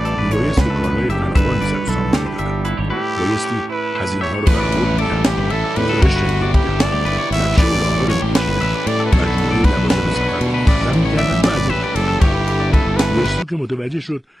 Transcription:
Already playing: A1 A2 D3 G3 D5
0.05 A4, closed hi-hat
0.17 A1 B4
0.31 D3 C#5, closed hi-hat
0.56 C#2 C#3 B4, kick, snare, closed hi-hat
0.70 A4
0.82 B2 B4, closed hi-hat
1.08 F#1 A2 G4 E5, closed hi-hat
1.22 D5
1.34 G1 G2 G3 B4 E5, kick, closed hi-hat
1.61 G1 D5, closed hi-hat
1.74 C#5
1.87 B1 E3 A4 B4, closed hi-hat
2.13 D2 D4 G4 A4, snare, closed hi-hat
2.26 B4
2.38 G1 G2 G3 E5, closed hi-hat
2.65 E4 B4, closed hi-hat
2.77 G#1 G4 C#5
2.90 A2 E4 G4 B4
3.18 A4
3.30 B4
3.43 C#4 C#5
3.69 E4 B4
3.83 A4
3.95 A2 E4 B4
4.21 G4 C#5 E5
4.34 C#5
4.46 A1 A2 E3 G3 C#4 E4 B4, kick, crash
4.60 D5
4.72 ride
4.86 C#5
4.98 A4 D5, ride
5.12 A1 G4
5.24 G4, snare, ride
5.37 G1 B4
5.50 A1 A2 E3 G3 C#4 E4 A4 E5, ride
5.64 D5
5.76 A2 B4, ride
5.89 A4
6.01 G1 G3 B3 E4 F#4 G4 C#5, kick, ride
6.16 B4
6.29 ride
6.42 D5
6.53 G4 B4, kick, ride
6.67 G1 A4
6.80 D5, snare, ride
6.92 D2 G4
7.05 G1 G3 B3 E4 G4 B4, ride
7.19 C#5
7.31 G#1 E5, ride
7.45 B4
7.55 A1 A2 E3 G3 C#4 G4 B4 D5, kick, crash
7.70 D5
7.84 ride
7.97 C#5
8.09 C#5 D5, ride
8.22 A1 G4
8.35 B4, snare, ride
8.47 G1 B4
8.60 A1 A2 E3 G3 C#4 G4 E5, ride
8.75 D5
8.86 A2 D5, ride
9.00 A4
9.06 B4
9.11 B1 B2 F#3 B3 D4 F#4 A4 C#5, kick, ride
9.26 B4
9.38 ride
9.51 D5
9.64 B4, kick, ride
9.77 B1 A4
9.89 B4, snare, ride
10.03 A1 F#4
10.14 B1 B2 F#3 B3 D4 F#4 B4, ride
10.29 C#5
10.41 B2, ride
10.54 B4
10.66 A1 A2 E3 G3 C#4 G4 B4 D5, kick, crash
10.81 D5
10.93 ride
11.05 C#5
11.18 D5 E5, ride
11.31 A1 G4
11.43 D5, snare, ride
11.57 G1 B4
11.69 A1 A2 E3 G3 C#4 G4 B4 E5, ride
11.83 D5
11.95 F#1 A4, ride
12.08 A4
12.20 G1 G3 B3 E4 G4 C#5, kick, ride
12.24 G4
12.34 B4
12.47 ride
12.60 D5
12.72 A4 B4, kick, ride
12.85 G1 A4
12.96 B4, snare, ride
13.11 D2 G4
13.24 G1 G3 B3 E4 G4 B4, ride
13.38 C#5

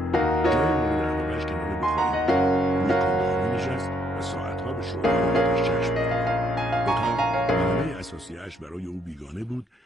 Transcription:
Already playing: F1 F2 A#4
0.13 D#2 D#3 D#4 F#4 A#4 F5
0.44 D#4 F#4 A#4 C#5
1.83 G#5 C6
1.98 F#5 A#5
2.13 D#5 F#5
2.28 F#1 F#2 C#4 F#4 A#4 F5
2.89 C#4 F#4 A#4 F5
5.04 A#1 A#2 C#4 G#4 A#4 F5
5.35 C#4 G#4 A#4 F5
5.96 D#5
6.11 F5
6.27 F5
6.57 G#5
6.72 F5
6.87 G#5 A#5 C#6
7.03 A#5
7.18 F5 G#5 A#5
7.33 C#5 F5
7.49 A#1 C#4 G#4 A#4 F5

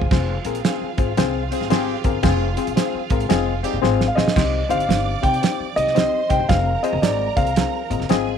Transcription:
0.01 G1, floor tom
0.11 F1 G#3 C4 F4 G#4 C5 F5, kick, snare, crash
0.45 A#1 C4 F4 G#4 A#4, closed hi-hat
0.55 closed hi-hat
0.64 C4 F4 G#4 C5, snare, closed hi-hat
0.81 muted upright bass stroke
0.98 G#1 G#3 C4 F4 G#4 C5, kick, closed hi-hat
1.17 C2 G#3 C4 F4 G#4 C5, snare, closed hi-hat
1.51 C4 F4 G#4 C5, closed hi-hat
1.61 G#1, snare
1.70 G#3 C4 F4 G4 G#4 C5, snare, closed hi-hat
2.04 G1 C4 F4 G#4 A#4, kick, closed hi-hat
2.23 F1 G#3 C4 F4 G#4 C5, kick, snare, closed hi-hat
2.57 C4 F4 G#4 C5, closed hi-hat
2.67 A#1, closed hi-hat
2.76 C4 F4 G#4 C5, snare, closed hi-hat
2.94 muted upright bass stroke
3.10 G#1 G#3 C4 F4 G#4 A#4, kick, closed hi-hat
3.20 closed hi-hat
3.29 F1 G#3 C4 F4 G#4 D#5, snare, closed hi-hat
3.63 C4 D#4 F4 G4 G#4 D5, closed hi-hat
3.73 G1
3.82 G#1 C4 F4 G#4 C5, snare
4.01 snare
4.08 F5
4.15 A#1 C4 F4 G#4 C5 D#5, snare
4.28 snare
4.36 C2 C3 C4 D#4 G4 C5 D5 D6, kick, snare, crash
4.69 G1 C4 D#4 G4 C5 F5, closed hi-hat
4.80 closed hi-hat
4.88 G1 C4 D#4 G4 C5, snare, closed hi-hat
5.22 C3 C4 D#4 G4 C5 G5, kick, closed hi-hat
5.34 closed hi-hat
5.41 C4 D#4 G4 C5, snare, closed hi-hat
5.60 muted upright bass stroke
5.76 C2 C4 D#4 G4 D#5, closed hi-hat
5.87 snare
5.95 C4 D#4 G4 C5 C6, snare, closed hi-hat
6.29 C2 C4 D#4 G4 C5 G5, kick, closed hi-hat
6.39 G1
6.49 F1 C4 F4 G#4 A#4 C5 F5 A#5, kick, snare, closed hi-hat
6.83 C4 F4 G#4 C5 D#5, closed hi-hat
6.93 F1
7.02 G#1 C4 F4 G#4 C5 D5, snare, closed hi-hat
7.36 C2 C4 F4 G#4 C5 F5, kick, closed hi-hat
7.47 closed hi-hat
7.56 C4 F4 G#4 C5, snare, closed hi-hat
7.90 G#1 C4 F4 G#4 D#5, closed hi-hat
8.00 F1, snare
8.09 G#1 C4 F4 G#4 D#5 G#5, snare, closed hi-hat

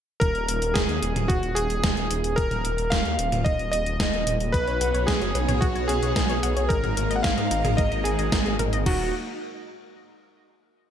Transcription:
0.20 D#1 A#4, kick, closed hi-hat
0.35 D#1, closed hi-hat
0.48 D#1, closed hi-hat
0.62 D#1, closed hi-hat
0.74 D#1 G#4, kick, snare, closed hi-hat
0.89 D#2, closed hi-hat
1.02 D#1, closed hi-hat
1.16 D#1, closed hi-hat, mid tom
1.28 D#1 F#4, kick, closed hi-hat
1.43 D#1, closed hi-hat
1.55 D#1 G#4, closed hi-hat
1.70 D#1, closed hi-hat
1.84 D#1, kick, snare, closed hi-hat
1.97 D#1, closed hi-hat
2.11 D#1, closed hi-hat
2.24 D#1, closed hi-hat
2.36 D#1 A#4, kick, closed hi-hat
2.51 D#1, closed hi-hat, mid tom
2.65 D#1, closed hi-hat
2.78 D#1, closed hi-hat
2.90 D#1 F5, kick, snare, closed hi-hat
3.05 D#2, closed hi-hat
3.19 D#1, closed hi-hat
3.32 D#1, closed hi-hat, mid tom
3.44 D#1 D#5, kick, closed hi-hat
3.59 D#1, closed hi-hat
3.72 D#1 D#5, closed hi-hat
3.86 D#1, closed hi-hat
4.00 D#1, kick, snare, closed hi-hat
4.13 D#1, closed hi-hat
4.27 D#1, closed hi-hat, mid tom
4.40 D#1, closed hi-hat
4.52 B1 B3 C#4 F#4 B4 C#5, kick, closed hi-hat
4.67 B1 C#5, closed hi-hat
4.81 B1 F#5, closed hi-hat
4.94 B1 C#5, closed hi-hat
5.07 B1 C#4 G#4, kick, snare, closed hi-hat
5.21 F#1 F#4, closed hi-hat
5.35 B1 B4, closed hi-hat
5.48 B1 C#5, closed hi-hat, mid tom
5.61 B1 F#4 F#5, kick, closed hi-hat
5.75 B1 C#5, closed hi-hat
5.88 B1 C#4 G#4, closed hi-hat
6.03 B1 F#4, closed hi-hat
6.16 B1 B4, kick, snare, closed hi-hat
6.29 B1 C#5, closed hi-hat
6.43 B1 F#5, closed hi-hat
6.57 B1 C#5, closed hi-hat
6.69 G#1 G#3 A#3 D#4 A#4, kick, closed hi-hat
6.84 G#1 G#4, closed hi-hat, mid tom
6.97 G#1 A#4, closed hi-hat
7.11 G#1 D#5, closed hi-hat
7.16 F#5
7.23 G#1 F5 G#5, kick, snare, closed hi-hat
7.38 G#2 D#5, closed hi-hat
7.51 G#1 D#4, closed hi-hat
7.65 G#1 G#4, closed hi-hat, mid tom
7.77 G#1 A#4 D#5, kick, closed hi-hat
7.92 G#1 D#5, closed hi-hat
8.04 G#1 G#4 G#5, closed hi-hat
8.19 G#1 D#5, closed hi-hat
8.32 G#1 D#4, kick, snare, closed hi-hat
8.46 G#1 G#4, closed hi-hat
8.59 G#1 A#4, closed hi-hat, mid tom
8.73 G#1 D#5, closed hi-hat
8.86 D#1 A#3 D#4 F#4 D#5, kick, crash

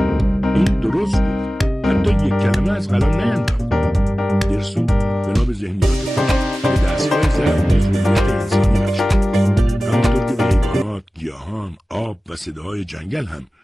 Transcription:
Already playing: C4 D#4 A#4
0.08 D2
0.20 C2, kick
0.43 C4 D#4 A#4
0.55 C2
0.67 C3, finger snap, kick
0.90 A#5
1.02 C2
1.13 C2 C4 D#4 A#4 G5, kick
1.60 C3 D#5, finger snap, kick
1.84 C2 C4 D#4 A#4
1.96 F2
2.07 G2 D4 G4 A#4, kick, closed hi-hat
2.19 closed hi-hat
2.30 D4 G4 A#4
2.42 G2, closed hi-hat
2.54 G3, finger snap, kick, closed hi-hat
2.66 closed hi-hat
2.89 G2, closed hi-hat
3.01 D4 G4 A#4, kick, closed hi-hat
3.13 closed hi-hat
3.24 A#2
3.36 closed hi-hat
3.48 finger snap, kick, closed hi-hat
3.59 A#2, closed hi-hat
3.71 D#2 D4 G4 A#4
3.83 F2, closed hi-hat
3.94 G2 D4 G4 A#4, kick, closed hi-hat
4.07 closed hi-hat
4.18 D4 G4 A#4
4.30 G2, closed hi-hat
4.41 G3, finger snap, kick, closed hi-hat
4.53 closed hi-hat
4.77 A#2, closed hi-hat
4.88 G2 D4 G4 A#4, kick, closed hi-hat
5.00 closed hi-hat
5.24 closed hi-hat
5.35 kick, snare
5.82 C3 D#4 G4 D5, kick, closed hi-hat, crash, downlifter, shaker
5.94 closed hi-hat, shaker
6.05 D#4 G4 D5, open hi-hat, shaker
6.17 C3 D4 D#4 G4 C5 D5, closed hi-hat, shaker
6.29 C4 D4 D#4 G4 C5 D5, kick, clap, closed hi-hat, shaker
6.41 muted clean electric guitar stroke, closed hi-hat, shaker
6.52 muted clean electric guitar stroke, open hi-hat, shaker
6.64 C3 D4 D#4 G4 C5 D5, closed hi-hat, shaker
6.76 muted clean electric guitar stroke, kick, closed hi-hat, shaker
6.87 D#4 G4 D5, closed hi-hat, shaker
6.99 D3 D#4 G4 D5, open hi-hat, shaker
7.11 D4 D#4 G4 C5, muted clean electric guitar stroke, closed hi-hat, shaker
7.23 muted clean electric guitar stroke, kick, clap, closed hi-hat, shaker
7.34 D3, muted clean electric guitar stroke, closed hi-hat, shaker
7.46 D#2 D#4 G4 D5, open hi-hat, shaker
7.58 F2, muted clean electric guitar stroke, closed hi-hat, shaker
7.69 G2 F4 A#4 D5, kick, closed hi-hat, shaker
7.82 closed hi-hat, shaker
7.93 F4 A#4 D5, open hi-hat, shaker
8.05 G2 D4 F4 G4 A#4 D5, closed hi-hat, shaker
8.16 G3 D4 F4 G4 A#4 C5 D5, kick, clap, closed hi-hat, shaker
8.28 muted clean electric guitar stroke, closed hi-hat, shaker
8.40 muted clean electric guitar stroke, open hi-hat, shaker
8.51 G2 D4 F4 G4 A#4 D5, closed hi-hat, shaker
8.63 G2, muted clean electric guitar stroke, kick, closed hi-hat, shaker
8.75 F4 A#4 D5, closed hi-hat, shaker
8.87 F4 A#4 D5, open hi-hat, shaker
8.98 D4 F4 G4 A#4, muted clean electric guitar stroke, closed hi-hat, shaker
9.10 G3, muted clean electric guitar stroke, kick, clap, closed hi-hat, shaker
9.22 muted clean electric guitar stroke, closed hi-hat, shaker
9.33 G2 F4 A#4 D5, open hi-hat, shaker
9.45 G#2, muted clean electric guitar stroke, closed hi-hat, shaker
9.57 A#2 F4 G4 D5, kick, closed hi-hat, shaker
9.69 closed hi-hat, shaker
9.80 F4 G4 D5, open hi-hat, shaker
9.92 A#2 D4 F4 G4 A#4 D5, closed hi-hat, shaker
10.04 A#3 D4 F4 G4 A#4 D5, kick, clap, closed hi-hat, shaker
10.15 muted clean electric guitar stroke, closed hi-hat, shaker
10.27 muted clean electric guitar stroke, open hi-hat, shaker
10.39 A#2 D4 F4 G4 A#4 D5, closed hi-hat, shaker
10.51 muted clean electric guitar stroke, kick, closed hi-hat, shaker
10.62 F4 G4 D5, closed hi-hat, shaker
10.74 C3 F4 G4 D5, open hi-hat, shaker

